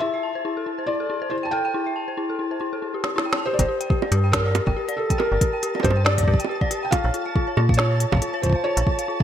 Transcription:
Already playing: synth texture A5
0.00 synth bell E4, felt piano E5
0.14 synth bell E5
0.23 synth bell A5
0.35 synth bell C5
0.45 synth bell E4
0.57 synth bell A4
0.66 synth bell E4
0.78 synth bell C5
0.86 synth bell E4, felt piano D5
1.00 synth bell A4
1.10 synth bell E4
1.22 synth bell C5
1.30 synth bell E4, felt piano C5
1.43 synth bell G5, felt piano A5
1.51 synth bell A4, felt piano G5
1.65 synth bell G5
1.74 synth bell E4
1.86 synth bell E5
1.96 synth bell A5
2.08 synth bell C5
2.17 synth bell E4
2.30 synth bell A4
2.39 synth bell E4
2.51 synth bell C5
2.61 synth bell E4
2.73 synth bell A4
2.82 synth bell E4
2.94 synth bell G4
3.04 synth bell G4, snare
3.16 synth bell E4, snare
3.25 synth bell G5
3.33 snare
3.38 synth bell A5
3.46 synth bell G4, felt piano C5, synth texture A5
3.53 felt piano D5
3.59 fm bass G1, felt piano C5, synth bell D5, kick, closed hi-hat
3.68 synth bell G4
3.81 synth bell G5, closed hi-hat
3.90 synth bell G4, kick
4.02 synth bell D5, high bongo
4.12 fm bass G2, synth bell G4, closed hi-hat
4.24 synth bell G5
4.32 synth bell G4, felt piano A#4, kick, snare, closed hi-hat
4.45 synth bell D5
4.55 synth bell G4, closed hi-hat, high bongo
4.67 fm bass G1, synth bell G5, kick
4.76 synth bell G4
4.88 synth bell D5, closed hi-hat
4.97 synth bell G4, felt piano A4
5.10 synth bell G5, kick, closed hi-hat
5.18 synth bell G4, felt piano A#4, high bongo
5.32 fm bass G1, synth bell D5
5.41 synth bell G4, kick, closed hi-hat
5.53 synth bell G5
5.63 synth bell G4, closed hi-hat
5.75 synth bell D5, high bongo
5.80 felt piano C5, high bongo
5.84 fm bass G2, synth bell G4, kick, closed hi-hat, high bongo
5.90 high bongo
5.96 synth bell G5
6.05 synth bell G4, felt piano D5, snare
6.18 synth bell D5, kick, closed hi-hat
6.23 kick
6.28 fm bass G2, synth bell G4, kick
6.34 kick
6.40 synth bell G5, closed hi-hat
6.45 high bongo
6.49 synth bell G4
6.61 synth bell D5, kick
6.71 synth bell G4, closed hi-hat
6.83 synth bell G5, felt piano G5
6.91 synth bell F4, felt piano F5, kick, closed hi-hat, high bongo
7.04 fm bass A#1, synth bell C#5
7.14 synth bell F4, closed hi-hat
7.26 synth bell F5
7.36 synth bell F4, kick
7.48 synth bell C#5
7.57 fm bass A#2, synth bell F4, high bongo
7.69 synth bell F5, kick
7.74 felt piano C#5, closed hi-hat
7.79 synth bell F4, snare
7.91 synth bell C#5
8.00 synth bell F4, closed hi-hat
8.12 fm bass A#1, synth bell F5, kick, high bongo
8.15 kick
8.17 kick
8.19 synth bell F4, kick, closed hi-hat
8.34 synth bell C#5
8.42 synth bell F4, felt piano C5, kick, closed hi-hat
8.46 kick
8.49 kick
8.52 synth bell F5, kick
8.64 synth bell F4, felt piano C#5
8.77 fm bass A#1, synth bell C#5, closed hi-hat
8.87 synth bell F4, kick
8.99 synth bell F5, closed hi-hat
9.08 synth bell F4

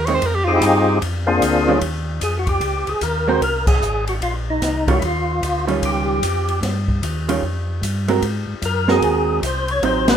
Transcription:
Already playing: tonewheel organ D#2
0.06 hollow-body jazz guitar D#3 G#3 C4, tenor saxophone C#5, ride
0.15 tenor saxophone C5
0.21 tonewheel organ F2, kick, ride
0.26 tenor saxophone A#4
0.35 tenor saxophone G4
0.45 tonewheel organ C4 D#4 F4 G4 G#4, tenor saxophone F4
0.56 tenor saxophone E4
0.61 tonewheel organ G2, kick, hi-hat pedal, ride
0.66 tenor saxophone D#4
1.01 tonewheel organ F2, kick, ride
1.27 tonewheel organ A#3 C4 D4 F4 G#4
1.41 tonewheel organ D2, kick, hi-hat pedal, ride
1.68 hollow-body jazz guitar D#3 G3 C#4 F4
1.81 tonewheel organ D#2, kick, ride
2.21 tonewheel organ F2 G#4, kick, hi-hat pedal, ride
2.39 tonewheel organ F#4
2.47 tonewheel organ G4, kick, ride
2.61 tonewheel organ C#2, kick, ride
2.87 tonewheel organ C#2 G#4, ride
3.01 tonewheel organ D#2 A#4, kick, hi-hat pedal, ride
3.28 hollow-body jazz guitar G#3 C4 F#4 A#4, tonewheel organ C5
3.41 tonewheel organ C2 A#4, kick, ride
3.67 tonewheel organ G#4, kick, crash
3.82 tonewheel organ G#1, hi-hat pedal
4.07 tonewheel organ F#4, ride
4.21 tonewheel organ A#1 F4, kick, ride
4.50 tonewheel organ D#4
4.61 tonewheel organ C2, kick, snare, hi-hat pedal, ride
4.88 hollow-body jazz guitar D#3 G3 C#4 F4, tonewheel organ F#4, kick, ride
4.99 tonewheel organ D#2 E4, kick, ride
5.05 tonewheel organ F4
5.42 tonewheel organ D2, kick, hi-hat pedal, ride
5.67 hollow-body jazz guitar D#3 G3 C#4 F4, ride
5.82 tonewheel organ C#2 G4, kick, ride
6.22 tonewheel organ F2, kick, hi-hat pedal, ride
6.48 ride
6.62 tonewheel organ G2, kick, snare, ride
6.88 kick
7.02 tonewheel organ D#2, kick, hi-hat pedal, ride
7.29 hollow-body jazz guitar D#3 G3 C#4 F4, ride
7.42 tonewheel organ F2, kick
7.82 tonewheel organ G2, kick, hi-hat pedal, ride
8.08 hollow-body jazz guitar G#3 C4 F#4 A#4, ride
8.22 tonewheel organ G#2, kick, ride
8.47 tonewheel organ G#2
8.62 tonewheel organ F#2 A#4, kick, hi-hat pedal, ride
8.88 hollow-body jazz guitar G#3 C4 F#4 A#4, tonewheel organ G#4, snare
9.02 tonewheel organ D#2, kick, ride
9.42 tonewheel organ C2 C5, kick, hi-hat pedal, ride
9.68 tonewheel organ C#5, ride
9.83 tonewheel organ A1 C5, hollow-body jazz guitar F#3 C4 D#4, kick, ride
10.08 tonewheel organ B4, snare, ride

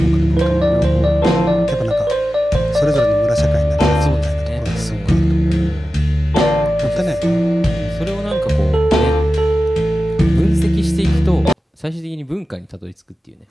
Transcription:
Already playing: fingered electric bass D2, tine electric piano F3 C4 E4
0.37 tine electric piano B4, ride
0.41 tine electric piano C5
0.62 tine electric piano D5
0.81 fingered electric bass D2, tine electric piano C5, ride
1.04 tine electric piano D5
1.22 fingered electric bass A1, clean electric guitar D3 C4 F4 A4, tine electric piano F3 C4 E4 B4, snare, ride
1.26 tine electric piano C5
1.47 tine electric piano D5
1.68 tine electric piano C5, ride
1.91 tine electric piano D5
2.07 tine electric piano B4, ride
2.11 tine electric piano C5
2.34 tine electric piano D5
2.52 fingered electric bass A1, tine electric piano C5, kick, ride
2.75 tine electric piano D5
2.94 tine electric piano C#5, ride
2.98 tine electric piano D5
3.38 fingered electric bass D2, ride
3.79 fingered electric bass D2, clean electric guitar D3 C4 F4 A4, snare, ride
4.23 ride
4.65 fingered electric bass A1, snare, ride
5.08 fingered electric bass D2, tine electric piano F3 C4 E4, kick, ride
5.51 ride
5.94 fingered electric bass D2, ride
6.34 fingered electric bass A1, clean electric guitar D3 C4 F4 A4, tine electric piano C#5, snare, ride
6.41 tine electric piano D5
6.79 ride
7.21 tine electric piano F3 C4 E4, ride
7.64 fingered electric bass A1, kick, ride
8.07 ride
8.31 tine electric piano C5
8.48 fingered electric bass D2, ride
8.74 tine electric piano A4
8.91 fingered electric bass D2, clean electric guitar D3 C4 F4 A4, snare, ride
9.34 ride
9.38 tine electric piano A4
9.76 fingered electric bass A1, ride
10.19 fingered electric bass D2, tine electric piano F3 C4 E4, kick, ride
10.62 ride
11.04 fingered electric bass D2, snare, ride
11.45 fingered electric bass A1, clean electric guitar D3 C4 F4 A4, tine electric piano C#5, snare, ride

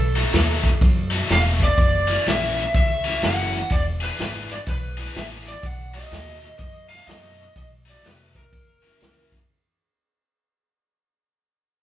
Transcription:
Already playing: upright bass B1, electric slide guitar A4
0.16 overdriven electric guitar B2 F#3 A3 D#4, snare, ride
0.32 upright bass D#2, overdriven electric guitar B2 F#3 A3 D#4, snare, ride
0.63 kick, snare, ride
0.81 upright bass F#2, kick, snare, ride
1.10 overdriven electric guitar B2 F#3 A3 D#4, snare, ride
1.28 upright bass E1, overdriven electric guitar B2 F#3 A3 D#4, snare, ride
1.32 lead electric guitar F5
1.59 lead electric guitar D5, kick, snare, ride
1.78 upright bass F#1, kick, snare, ride
2.07 overdriven electric guitar F#2 E3 A#3 C#4, snare, ride
2.25 upright bass A#1, overdriven electric guitar F#2 E3 A#3 C#4, lead electric guitar E5, snare, ride
2.57 snare, ride
2.74 upright bass C#2, lead electric guitar E5, kick, snare, ride
3.04 overdriven electric guitar F#2 E3 A#3 C#4, snare, ride
3.21 upright bass F#1, overdriven electric guitar F#2 E3 A#3 C#4, lead electric guitar F#5, snare, ride
3.53 snare, ride
3.70 upright bass E1, lead electric guitar D5, kick, snare, ride
4.01 overdriven electric guitar E3 B3 D4 G#4, lead electric guitar B4, snare, ride
4.18 upright bass G#1, overdriven electric guitar E3 B3 D4 G#4, snare, ride
4.22 lead electric guitar B4
4.50 lead electric guitar D5, snare, ride
4.67 upright bass B1, lead electric guitar B4, kick, snare, ride
4.97 overdriven electric guitar E3 B3 D4 G#4, snare, ride
5.15 upright bass A1, overdriven electric guitar E3 B3 D4 G#4, lead electric guitar E5, snare, ride
5.46 lead electric guitar D5, snare, ride
5.63 upright bass B1, lead electric guitar F#5, kick, snare, ride
5.93 overdriven electric guitar B2 F#3 A3 D#4, lead electric guitar D#5, snare, ride
6.10 upright bass D#2, overdriven electric guitar B2 F#3 A3 D#4, snare, ride
6.42 snare, ride
6.58 upright bass F#2, lead electric guitar D#5, kick, snare, ride
6.89 overdriven electric guitar B2 F#3 A3 D#4, lead electric guitar F5, snare, ride
7.07 upright bass F#2, overdriven electric guitar B2 F#3 A3 D#4, lead electric guitar D#5, snare, ride
7.39 snare, ride
7.56 upright bass B1, lead electric guitar D#5, kick, snare, ride
7.86 overdriven electric guitar B2 F#3 A3 D#4, lead electric guitar D5, snare, ride
8.03 upright bass F1, overdriven electric guitar B2 F#3 A3 D#4, lead electric guitar B4, snare, ride
8.35 lead electric guitar A#4, kick, snare, ride
8.53 upright bass F#1, kick, snare, ride
8.82 overdriven electric guitar F#2 E3 A#3 C#4, snare, ride
9.01 upright bass C#2, overdriven electric guitar F#2 E3 A#3 C#4, snare, ride
9.32 kick, snare, ride

